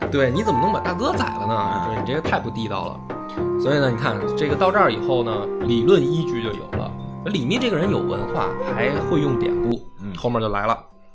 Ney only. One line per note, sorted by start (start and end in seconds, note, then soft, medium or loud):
3.09 3.39 D#4 medium
3.37 3.66 F4 medium
3.65 4.07 A#4 medium
4.10 4.24 A#4 medium
4.22 4.51 G#4 medium
4.49 4.81 G4 medium
4.80 4.87 F4 medium
4.86 4.95 D#4 medium
4.93 5.36 F4 medium
5.35 5.63 G4 medium
5.62 6.16 F4 medium
6.16 6.43 F4 medium
7.57 7.86 D#4 medium
7.85 8.12 F4 medium
8.13 8.61 A#4 medium
8.60 8.72 C5 medium
8.71 8.80 A#4 medium
8.79 8.89 G#4 medium
8.88 8.96 A#4 medium
8.95 9.25 G4 medium
9.24 9.72 F4 medium